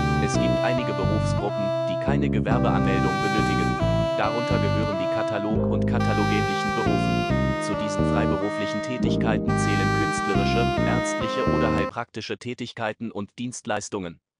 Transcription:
Already playing: D2 C3 C4 E4 G4 B4 D5
0.34 B1 E4
0.77 D4, muted fretless electric bass stroke
1.03 G1
1.39 F4
1.49 E4
2.08 C#2
2.47 D3 C4
2.51 C2 E4 G4 B4
2.55 D5
3.21 muted fretless electric bass stroke
3.38 B1
3.80 A1 E4
4.23 D4, muted fretless electric bass stroke
4.51 G1
4.93 E4
5.51 D#3 G#3
5.55 G#1 G4 A#4
5.59 C5
6.00 G4
6.68 muted fretless electric bass stroke
6.86 A#1 F4
7.30 C2 D#4
7.73 D4, muted fretless electric bass stroke
7.99 D#2
8.42 D#4
9.00 G#3 D#4
9.04 A1 G4 A#4
9.08 D#5
9.48 G#1 G4
10.17 muted fretless electric bass stroke
10.35 C2 F4
10.78 A#1 D#4
11.21 C4, muted fretless electric bass stroke
11.47 D#2

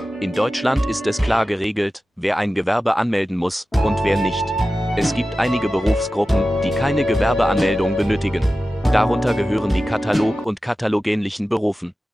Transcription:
Already playing: D2 F#3 B3 D4 F#4 A4 C#5
0.13 D4
0.34 A4, closed hi-hat
0.56 D4
0.76 C#5, kick, closed hi-hat
0.99 D4
1.19 kick, crash
3.72 F#1 E3 F#3 A3 C#4 E4 F#4 A4, kick, closed hi-hat
3.76 A4 C#5 A5
4.16 A4, closed hi-hat
4.58 A1 E4 F#5, kick, closed hi-hat
5.01 A4 E5, snare, closed hi-hat
5.44 C#5, closed hi-hat
5.86 A4 C#5, kick, closed hi-hat
6.28 F#1 F#3 A3 E4 G4 A#4 C#5, kick, closed hi-hat
6.34 A#3 C#5
6.71 E4, closed hi-hat
7.14 G1 A#3, kick, closed hi-hat
7.57 E4, snare, closed hi-hat
8.00 F#1 G4, closed hi-hat
8.42 F#1 E4, kick, closed hi-hat
8.84 B1 A3 B3 D4 F#4, kick, closed hi-hat
8.88 A4 C#5
9.27 A4, closed hi-hat
9.70 D2 D4, kick, closed hi-hat
10.13 A4, snare, closed hi-hat

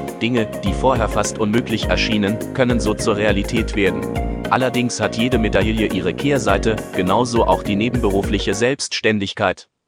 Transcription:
Already playing: F3 C4 C#4 G#4
0.08 F4 A#4, high bongo, shaker
0.37 C2 G#4 C5 D#5, cross-stick, shaker
0.53 A#4 C#5 D#5, low bongo, shaker
0.66 C#2 G#4 C5 F5, kick, low conga, shaker
0.94 F3 C4 C#4 F4 F#4 A#4, kick, cross-stick, low bongo, low conga, shaker
1.11 D#2 F4 G#4 C#5, shaker
1.24 C#2 G#4 C5, cross-stick, high bongo, shaker
1.53 C2 F#4 A#4, cross-stick, high bongo, shaker
1.70 F4 G#4, shaker
1.80 G#1 G#3 C4 D#4 C5 D#5, kick, low conga, shaker
1.85 A#4
2.12 G#4 C5, cross-stick, low bongo, shaker
2.27 G#1 F#4 A#4 D#5, cross-stick, shaker
2.41 D#4 G#4, high bongo, shaker
2.70 C2 F#4 A#4 C5, kick, cross-stick, shaker
2.86 C5 D#5, low bongo, shaker
2.99 A#1 G#4 C5 D#5, low conga, shaker
3.28 F#4 A#4 C5, kick, cross-stick, low bongo, low conga, shaker
3.44 G#1 F4 G#4, shaker
3.57 A#4, kick, cross-stick, high bongo, shaker
3.74 F4 G#4
3.84 A#1 G#3 C#4 F4, cross-stick, high bongo, shaker
3.89 A#4
4.03 F#4 A#4, shaker
4.16 C#5 F5, kick, low conga, shaker
4.45 C5 D#5, cross-stick, low bongo, shaker
4.60 A#4 C#5 F5, cross-stick, shaker
4.74 F4 A#4, high bongo, shaker
5.03 A#1 A#4 C#5 D#5, cross-stick, shaker
5.19 C5 D#5, low bongo, shaker
5.32 A#1 A#4 C#5 F5, kick, low conga, shaker
5.61 F#4 A#4, kick, cross-stick, low bongo, low conga, shaker
5.77 G#1 F4 G#4 C#5, shaker
5.90 A#1 A#4 C#5, cross-stick, high bongo, shaker
6.19 C#2 F#4 A#4, cross-stick, high bongo, shaker
6.36 F4 G#4, shaker
6.46 F#1 A#3 C#4 F#4 A#4 D#5, kick, low conga, shaker
6.51 C#5
6.77 A#4 C#5, cross-stick, open hi-hat, low bongo, shaker
6.93 G#1 F#4 A#4 D#5, cross-stick, shaker
7.07 A#4 C#5, high bongo, shaker
7.36 F#1 F#4 A#4 C#5, kick, cross-stick, shaker
7.52 F#4 A#4 C#5, low bongo, shaker
7.65 F#1 C#4 G#4 D#5, low conga, shaker
7.94 D#4 F#4 C#5, kick, cross-stick, open hi-hat, low bongo, low conga, shaker
8.10 A#1 F#4 A#4, shaker
8.23 A#4, kick, cross-stick, high bongo, shaker
8.40 F#4 A#4
8.51 A#3 C#4 F#4 C#5, cross-stick, shaker

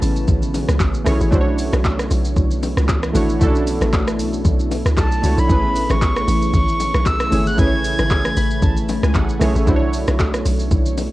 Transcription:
Already playing: C#3 E3 G#3 A3 B3 C#4 E4 F#4 G#4 B4 C#5 A5
0.02 A1, open hi-hat, shaker
0.16 shaker
0.28 A1, kick, low conga, shaker
0.42 shaker
0.54 open hi-hat, low bongo, shaker
0.68 C#2, cross-stick, shaker
0.80 A1, kick, clap, high bongo, shaker
0.94 shaker
1.04 B1 A3 C#4 E4 G#4 C#5, cross-stick, open hi-hat, low conga, shaker
1.21 A1, shaker
1.31 B1 E3 A3 B3 D4 E4 F#4 C5 C#5, kick, low conga, shaker
1.41 C#5
1.58 open hi-hat, shaker
1.73 B1, cross-stick, low bongo, shaker
1.85 kick, clap, high bongo, shaker
1.99 cross-stick, shaker
2.11 B1, open hi-hat, shaker
2.25 shaker
2.36 B1, kick, low conga, shaker
2.51 shaker
2.63 open hi-hat, low bongo, shaker
2.77 C#2, cross-stick, shaker
2.89 kick, clap, high bongo, shaker
3.03 cross-stick, shaker
3.13 A1 A3 D4 E4 F#4 C#5, open hi-hat, low conga, shaker
3.29 shaker
3.39 B1 A3 C#4 D4 E4 F#4 A4, kick, low conga, shaker
3.46 D4
3.55 shaker
3.67 open hi-hat, shaker
3.81 A1, cross-stick, low bongo, shaker
3.93 kick, clap, high bongo, shaker
4.08 cross-stick, shaker
4.19 B1, open hi-hat, shaker
4.34 shaker
4.45 B1, kick, low conga, shaker
4.60 shaker
4.72 open hi-hat, low bongo, shaker
4.86 D2, cross-stick, shaker
4.97 B1 A5, kick, clap, high bongo, shaker
5.12 shaker
5.22 C#2 A3 D4 E4 F#4 C#5, open hi-hat, low conga, shaker
5.38 B1 B5, shaker
5.48 A1 C#3 E3 A3 C#4 E4 G#4 B4, kick, low conga, shaker
5.76 open hi-hat, shaker
5.90 A1 C#6, cross-stick, low bongo, shaker
6.02 kick, clap, high bongo, shaker
6.17 cross-stick, shaker
6.28 A1, open hi-hat, shaker
6.42 shaker
6.54 A1 C#6, kick, low conga, shaker
6.68 shaker
6.80 open hi-hat, low bongo, shaker
6.95 B1, cross-stick, shaker
7.06 E6, kick, clap, high bongo, shaker
7.20 cross-stick, shaker
7.31 G#1 A3 C#4 E4 G#4 C#5, open hi-hat, low conga, shaker
7.47 F#6, shaker
7.57 A1 A3 C#4 E4 G#4 B4 C#5 G#6, kick, low conga, shaker
7.67 C#5
7.84 open hi-hat, shaker
7.99 G#1, cross-stick, low bongo, shaker
8.10 kick, clap, high bongo, shaker
8.25 cross-stick, shaker
8.37 A1 B5, open hi-hat, shaker
8.51 shaker
8.62 A1 A5, kick, low conga, shaker
8.77 shaker
8.89 open hi-hat, low bongo, shaker
9.03 C#2 G#5, cross-stick, shaker
9.15 A1 F#5, kick, clap, high bongo, shaker
9.29 shaker
9.39 B1 A3 C#4 E4 G#4 C#5 E5, cross-stick, open hi-hat, low conga, shaker
9.55 A1, shaker
9.66 B1 A3 B3 D4 E4 F#4 C5, kick, low conga, shaker
9.76 C#5
9.93 open hi-hat, shaker
10.08 B1, cross-stick, low bongo, shaker
10.19 kick, clap, high bongo, shaker
10.34 cross-stick, shaker
10.45 B1, open hi-hat, shaker
10.60 shaker
10.71 B1, kick, low conga, shaker
10.86 shaker
10.98 open hi-hat, low bongo, shaker

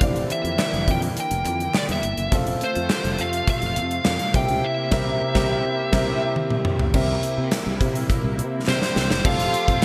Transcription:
Already playing: D3 E3
0.00 F1 A#3 C4 E4 G4 D5, kick, closed hi-hat
0.16 closed hi-hat
0.30 E5, closed hi-hat
0.44 F2, closed hi-hat
0.59 snare, clap
0.73 F1, closed hi-hat
0.88 F2 G5, kick, closed hi-hat
1.02 closed hi-hat
1.17 G5, closed hi-hat
1.31 F1, closed hi-hat
1.45 F2, clap, closed hi-hat
1.60 closed hi-hat
1.74 D5, snare, clap
1.89 E2 E5, closed hi-hat
2.03 G1, closed hi-hat
2.17 F#1, closed hi-hat
2.31 F1 C3 A3 C4 F4 A4 F5, kick, closed hi-hat
2.47 closed hi-hat
2.61 C5, closed hi-hat
2.75 F2, closed hi-hat
2.90 snare, clap
3.04 F1, closed hi-hat
3.18 F2 F5, closed hi-hat
3.33 closed hi-hat
3.48 F5, kick, closed hi-hat
3.62 F1, closed hi-hat
3.76 F2, clap, closed hi-hat
3.91 closed hi-hat
4.05 F2, snare, clap
4.19 closed hi-hat
4.33 C2 C3 A#3 C4 E4 G4 A#4 E5 G5, kick, closed hi-hat
4.49 C#2, closed hi-hat
4.64 E5
4.91 C2 C3 C4 G4 A#4 E5, kick, snare, crash
5.34 C2 C3 C4 G4 A#4 E5, kick, snare
5.92 C2 C3 C4 G4 A#4 E5, kick, snare, crash
6.36 high tom
6.50 mid tom
6.65 mid tom
6.79 floor tom
6.93 C2 C3 A#3 C4 E4 G4 A#4 E5, kick, crash
7.23 closed hi-hat
7.37 C3
7.52 snare, clap, closed hi-hat
7.66 C2
7.80 C3, kick, closed hi-hat
7.95 closed hi-hat
8.10 kick, closed hi-hat
8.24 C2
8.38 C3, closed hi-hat
8.67 C3 C4 C5, snare, clap
8.82 snare
8.96 C2, snare
9.11 F#1, snare
9.24 F1 F3 A3 C4 F4 G4 A4 F5, kick, crash
9.40 closed hi-hat
9.54 closed hi-hat
9.68 F2, kick, closed hi-hat

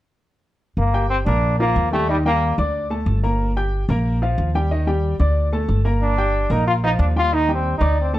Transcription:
0.77 G1 A#3
0.94 G4 G5 G6
1.10 C4
1.25 A#1 A#3 D4 A#4 A#5
1.60 F3 A#3 F4 F5
1.76 D#2
1.92 G3 A3 G4 G5
2.09 D#3 G3 D#4 D#5
2.25 G3 A#3 G4 G5
2.58 D2 D4 D5 D6
2.90 A3 A4 A5
3.06 G1
3.23 A#3 A#4 A#5
3.56 G4 G5 G6
3.89 A#1 A#3 A#4 A#5
4.22 F3 F4 F5
4.38 D#2
4.55 G3 G4 G5
4.71 D#3 D#4 D#5
4.87 G3 G4 G5
5.20 D2 D4 D5 D6
5.53 A3 A4 A5
5.69 G1
5.85 A#3 A#4 A#5
6.02 D4
6.18 G4 G5 G6
6.50 A#1 A#3 D#4 A#4 A#5
6.67 F4
6.84 F3 D#4 F4 F5
6.99 D#2 D4
7.16 G3 F4 G4 G5
7.32 D#3 D#4 D#5
7.48 G3 G4 G5
7.55 C4
7.78 D2 D4 D#4 D5 D6
8.01 C4
8.13 A3 A4 A5

